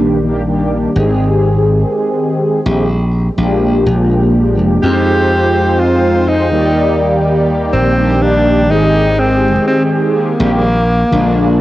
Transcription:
Already playing: D#3 G3 A#3 D4 G4
0.00 A#1
0.23 D#3 G3 A#3 D4 G4
0.47 D#3 G3 A#3 D4 G4
0.94 G#1 D#3 G#3 C4 G4 G#4
2.65 A#1 D#3 G3 G#3 C4 G4
3.37 A#1 F3 G#3 A#3 D4 G4
3.86 A#1
4.59 F1
4.81 F2 G#3 C4 D#4 F4 G4 C5
5.80 F4
6.28 D#4
6.51 D#2 D#3 G3 A#3 G4 D5
7.73 A#1 C4
7.97 D#3 G3 A#3 D4 G4
8.21 D#3 G3 A#3 D4 G4
8.68 G#1 D#3 G#3 C4 D#4 G4 G#4
9.19 C4
9.67 C4
10.16 A#3
10.39 A#1 D#3 G3 G#3 C4 G4
11.10 A#1 D3 F3 G#3 A#3 D4

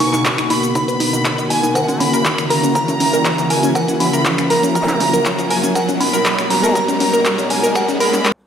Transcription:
Already playing: B2 A#3 F#4, riser
0.00 D#4 C#6, open hi-hat
0.13 D#4, clap, closed hi-hat, shaker
0.25 F#4, kick, clap, closed hi-hat, shaker
0.38 D#4, finger snap, closed hi-hat, shaker
0.50 D#4 B5, open hi-hat
0.63 closed hi-hat, shaker
0.75 D#4 B5, kick, closed hi-hat, shaker
0.88 B4, closed hi-hat, shaker
1.00 D#4, open hi-hat
1.13 D#4, closed hi-hat, shaker
1.25 C#5, finger snap, kick, clap, closed hi-hat, shaker
1.38 D#4, closed hi-hat, shaker
1.50 D#4 G#5, open hi-hat
1.63 D#4, closed hi-hat, shaker
1.75 C#3 E4 A#4 F#5, kick, closed hi-hat, shaker
1.88 C#4, closed hi-hat, shaker
2.00 C#4 B5, open hi-hat
2.13 A#4, closed hi-hat, shaker
2.25 C#4, kick, clap, closed hi-hat, shaker
2.38 C#4, finger snap, closed hi-hat, shaker
2.50 A#4 A#5, open hi-hat
2.63 C#4, closed hi-hat, shaker
2.75 A#4 A#5, kick, closed hi-hat, shaker
2.88 C#4, closed hi-hat, shaker
3.00 C#4, open hi-hat
3.13 A#4, closed hi-hat, shaker
3.25 C#4, kick, clap, closed hi-hat, shaker
3.38 C#4, closed hi-hat, shaker
3.50 A#4 G#5, open hi-hat
3.63 C#4, closed hi-hat, shaker
3.75 A#4 F#5, kick, closed hi-hat, shaker
3.88 C#4, closed hi-hat, shaker
4.00 C#4 B5, open hi-hat
4.13 A#4, closed hi-hat, shaker
4.25 C#4, kick, clap, closed hi-hat, shaker
4.38 C#4, finger snap, closed hi-hat, shaker
4.50 A#4 A#5, open hi-hat
4.63 C#4, closed hi-hat, shaker
4.75 A#4 A#5, kick, closed hi-hat, shaker
4.88 C#4, closed hi-hat, shaker
5.00 C#4, open hi-hat
5.13 A#4, closed hi-hat, shaker
5.25 C#4, kick, clap, closed hi-hat, shaker
5.39 C#4, closed hi-hat, shaker
5.50 A#4 G#5, open hi-hat
5.63 C#4, closed hi-hat, shaker
5.75 B2 A#3 D#4 F#4 A#4 F#5, kick, closed hi-hat, shaker
5.89 C#4, closed hi-hat, shaker
6.00 C#4 B5, open hi-hat
6.13 A#4, closed hi-hat, shaker
6.25 A#4, kick, clap, closed hi-hat, shaker
6.38 C#4, finger snap, closed hi-hat, shaker
6.50 C#4 A#5, open hi-hat
6.63 A#4, closed hi-hat, shaker
6.75 A#4 A#5, kick, closed hi-hat, shaker
6.88 C#4, closed hi-hat, shaker
7.00 C#4, open hi-hat
7.13 A#4, closed hi-hat, shaker
7.25 A#4, kick, clap, closed hi-hat, shaker
7.38 C#4, closed hi-hat, shaker
7.50 C#4 G#5, open hi-hat
7.63 A#4, closed hi-hat, shaker
7.75 G#4 A#4 F#5, finger snap, kick, closed hi-hat, shaker
7.88 C#4, closed hi-hat, shaker
8.00 A#4 B5, open hi-hat
8.13 C#4, clap, closed hi-hat, shaker
8.25 A#4, kick, clap, closed hi-hat, shaker

